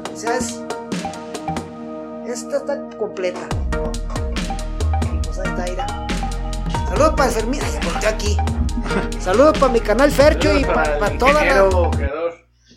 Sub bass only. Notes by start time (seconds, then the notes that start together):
3.51 D#1
3.94 D#1
4.80 D#2
5.23 D#1
6.10 F1
6.96 D#1
7.39 D#1
8.26 D#2
8.69 D#1
9.55 D#1
10.20 A#1
10.42 D#1
10.85 D#1
11.71 D#2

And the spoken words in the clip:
O sea, es. Esta está completa. Y pues ahí está, Ira. Saludos para el Fermín. Ay, ya volteó aquí. Saludos para mi canal Fercho y Saludos para las. ingeniero creador.